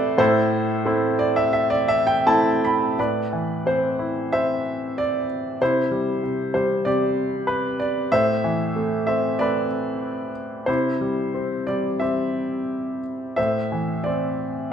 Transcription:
grand piano
Already playing: A2 A3 C4 A4 B4 C5 D5 E5
0.18 A2 E4 A4 C5
0.85 A3 C4 E4
1.19 D5
1.36 E5
1.53 E5
1.70 D5
1.88 E5
2.07 G5
2.26 A3 C4 E4 A5
2.65 B5
2.99 A2 B4 D5
3.33 E3
3.66 C4 C5
3.99 E4
4.32 C4 C5 E5
4.98 D5
5.61 C3 E4 C5
5.91 G3
6.23 C3
6.54 G3 C5
6.85 C3 G4 D5
7.47 B4
7.80 D5
8.12 A2 C5 E5
8.44 E3
8.76 A3
9.07 C4 E5
9.39 A3 B4 D5
10.66 C3 E4 C5
11.01 G3
11.34 C4
11.67 G3 D5
12.00 C4 G4 E5
13.36 A2 C5 E5
13.72 E3
14.04 C4 D5

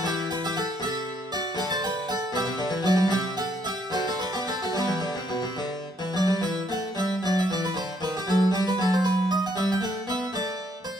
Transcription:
harpsichord
0.03 E3 G4 E5
0.31 B4 G5
0.44 G4 E5
0.57 A4 F#5
0.80 C3 E5
0.84 A4
1.32 F#4 D5
1.55 D3 F#5
1.59 A4
1.70 C5 A5
1.84 B4 G5
2.09 A4 F#5
2.33 B2 G4 E5
2.45 C3
2.58 D3
2.70 E3
2.83 F#3 F#4 D5
2.95 G3
3.08 C3 E5
3.12 G4
3.37 A4 F#5
3.64 G4 E5
3.90 D3 F#4 C5
4.07 C4 A4
4.19 D4 B4
4.33 B3 G4
4.47 C4 A4
4.62 A3 F#4
4.73 G3 G4
4.77 B3
4.87 E3
5.00 D3
5.15 C3
5.29 B2
5.42 C3
5.57 D3
5.99 E3
6.14 F#3 D5
6.27 G3
6.41 E3 E5
6.69 A3 F#5
6.95 G3 E5
7.23 F#3 D5
7.39 E5
7.51 E3 D5
7.65 B4
7.74 D3 C5
8.01 D#3 B4
8.17 G4
8.27 F#3 A4
8.51 G3 G4
8.67 B4
8.78 F#3 A4
8.94 C5
9.05 B4
9.31 D#5
9.46 F#5
9.56 G3 E5
9.72 G5
9.81 A3 F#5
10.07 B3 E5
10.33 A3 D5
10.85 C5

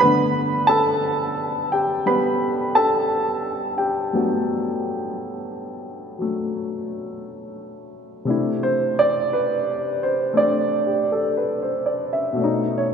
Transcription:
upright piano
0.00 G2 D3 A3 B3 B4 B5
0.67 A4 A5
1.72 G4 G5
2.06 G3 B3 B4 B5
2.75 A4 A5
3.78 G4 G5
4.13 G2 F#3 A3 B3
6.18 F#3 A3
8.25 C3 A3 D4
8.30 E4
8.63 C5
8.99 D5
9.33 B4
10.03 C5
10.33 A3 C4 D4 D5
10.87 G4
11.12 A4
11.37 B4
11.63 C5
11.86 D5
12.13 E5
12.33 B2 A3
12.41 C#4 D#4
12.78 C#5

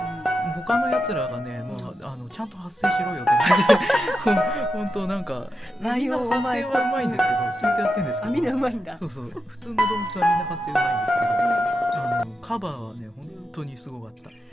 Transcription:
steel pan
Already playing: F#5
0.26 F#5
0.70 F5
0.92 D#5
2.84 F#5
3.27 G#5
3.40 A#5
3.51 B5
3.94 A#5
4.27 F#5
4.37 D#5
6.31 A#5
6.75 F#5
7.19 F#5
7.64 F5
7.85 D#5
9.78 B5
10.22 G#5
10.75 F#5
11.08 F5
11.17 F5
11.22 F5
11.30 F5
11.39 F5
11.46 F5
11.51 F5
11.58 F5
11.66 F5
11.73 F5
11.82 F5
11.89 F5
11.98 F5
12.05 F5
12.12 F5
12.20 F5

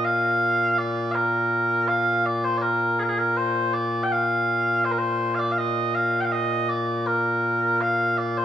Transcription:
bagpipes
Already playing: A#2
0.05 F5
0.78 D5
1.11 A#4 F5
1.88 F5
2.26 D5
2.44 C5
2.57 D5
2.62 A#4
2.99 G#4 A#4
3.09 G#4
3.18 A#4
3.37 C5
3.73 D5
4.03 G5
4.12 F5
4.85 C5
4.91 A#4
4.98 C5
5.35 F5
5.39 D5
5.52 F5
5.58 D#5
5.95 F5
6.21 F5 G5
6.32 D#5
6.69 D5
7.07 A#4
7.81 F5
8.18 D5
8.37 C5

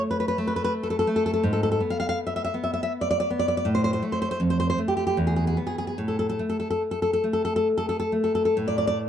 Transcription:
nylon-string guitar
Already playing: A3
0.11 B4
0.20 B4
0.28 B4
0.38 A3
0.47 B4
0.56 B4
0.64 B4
0.83 A4
0.90 A4
0.99 A4
1.07 A3
1.16 A4
1.26 A4
1.34 A4
1.43 G#2
1.53 A4
1.63 A4
1.72 A4
1.80 B3
1.90 F5
2.00 F5
2.09 F5
2.27 E5
2.36 E5
2.44 E5
2.54 B3
2.64 E5
2.74 E5
2.83 E5
3.01 D5
3.11 D5
3.20 D5
3.30 B3
3.39 D5
3.48 D5
3.57 D5
3.65 A2
3.75 C5
3.84 C5
3.93 C5
4.02 A3
4.12 C5
4.22 C5
4.31 C5
4.40 F2
4.50 C5
4.60 C5
4.70 C5
4.78 A3
4.88 G4
4.97 G4
5.07 G4
5.17 E2
5.27 G#4
5.36 G#4
5.47 G#4
5.57 B3
5.67 G#4
5.78 G#4
5.87 G#4
5.98 A2
6.08 A4
6.19 A4
6.29 A4
6.39 A3
6.49 A4
6.60 A4
6.70 A4
6.91 A4
7.02 A4
7.13 A4
7.24 A3
7.33 A4
7.45 A4
7.56 A4
7.78 A4
7.89 A4
8.00 A4
8.12 A3
8.24 A4
8.35 A4
8.45 A4
8.57 A2
8.68 D5
8.78 D5
8.87 D5

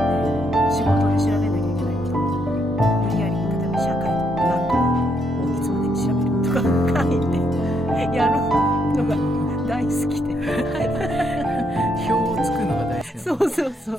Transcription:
grand piano
Already playing: F1 F2 D3 F3 A3 A4 D5 E5 F5 G5
0.23 D3
0.53 A3 F5 A5
0.86 G1 G2 D5 G5
1.17 D3
1.50 F3
1.81 B3
2.14 D3 B5
2.46 B3 D5
2.78 A1 A2 E5 A5
3.12 E3
3.44 G3
3.74 C4 E5 G5
4.05 E3 E5 G5
4.37 C4 F5 A5
4.69 E1 E2 B5
4.74 G5
5.06 B2
5.38 D3
5.69 G3
6.01 B2
6.33 G3
6.64 F1 F2
6.96 D3
7.27 F3
7.59 A3
7.88 D3 E5 G5
8.19 A3 F5 A5
8.51 G1 G2 G5 B5
8.85 D3
9.16 B3
9.48 D4
9.82 D3
10.14 D4
10.47 D2 F4 A4 D5
10.80 A2 E5
11.10 D3 F5
11.44 F3 G5
11.76 A2 A5
12.07 F3 A5
12.37 D2 B4 G5
12.69 A2 F5

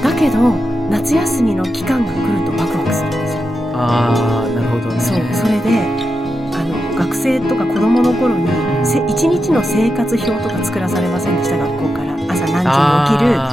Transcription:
steel-string acoustic guitar
0.06 C#3 G#3 C#4 E4 G#4
1.11 G#3 C#4 E4 G#4
1.29 C#4 E4 G#4
1.80 G#3 C#4 E4 G#4
2.14 G#3 C#4 E4 G#4
2.50 G#3 C#4 E4 G#4
2.84 G#2 D#3 G#3 C4 D#4 G#4
3.89 G#3 C4 D#4 G#4
4.07 G#3 C4 D#4 G#4
4.60 G#3 C4 D#4 G#4
4.96 G#3 C4 D#4 G#4
5.31 G#3 C4 D#4 G#4
5.66 C#3 G#3 C#4 E4 G#4
6.71 G#3 C#4 E4 G#4
6.89 C#4 E4 G#4
7.41 G#3 C#4 E4 G#4
7.76 G#3 C#4 E4 G#4
8.11 G#3 C#4 E4 G#4
8.46 G#2 D#3 G#3 C4 D#4 G#4
9.50 G#3 C4 D#4 G#4
9.67 G#3 C4 D#4 G#4
10.20 G#3 C4 D#4 G#4
10.55 G#3 C4 D#4 G#4
10.89 G#3 C4 D#4 G#4
11.25 C#3 G#3 C#4 E4 G#4
11.78 C#4 E4 G#4
12.30 G#3 C#4 E4 G#4

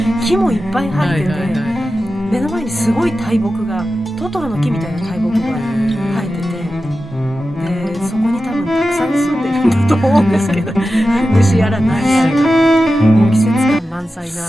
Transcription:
cello
0.05 A#3
0.34 A3
0.49 F3
0.62 G3
0.91 D3
1.06 D3
1.20 F#3
1.35 G3
1.47 A3
1.64 A#3
1.75 C4
1.92 A3
2.05 G3
2.52 A#3
2.68 A2 A#3
3.30 A3
4.54 D3
4.71 E3
4.85 F3
5.01 G3
5.14 A3
5.30 A#3
5.42 C4
5.58 A#3
5.72 A3
5.98 G3
6.27 F3
6.69 E3
6.83 D3
7.11 C3
7.40 D3
7.56 E3
7.68 F3
7.83 G3
7.97 G3
8.11 A3
8.24 A#3
8.39 C4
8.52 D4
8.67 E4
8.81 F4
8.97 E4
9.10 D4
9.37 C4
9.66 G2 A#3
10.07 A3
10.18 G3
10.48 F3
10.76 G3
10.91 A3
11.04 A#3
11.19 C4
11.31 G2
11.47 F3
11.60 G3
11.76 A3
11.87 A#3
12.02 C4
12.32 D4
12.45 E4
12.86 D4
13.00 A2
13.15 G3
13.28 A3
13.43 A#3
13.56 C4
13.68 D4

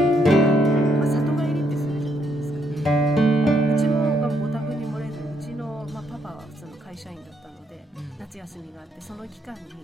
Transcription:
nylon-string guitar
Already playing: D3 A3 D4 F4
0.25 D3 A3
0.29 C#4 E4 G4
2.85 D3
3.17 A3
3.47 D4

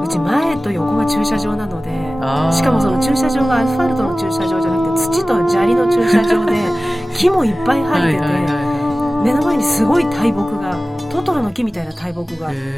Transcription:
duduk
Already playing: D3
0.06 E4
0.16 D4
0.75 D4
1.90 C4
4.07 F4
4.14 E4
5.18 G4
5.26 F4
7.53 E4
8.11 D4

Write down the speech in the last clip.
ーうち前と横が駐車場なのでしかもその駐車場がアスファルトの駐車場じゃなくて土と砂利の駐車場で木もいっぱい生えてて、はいはい目の前にすごい大木がトトロの木みたいな大木が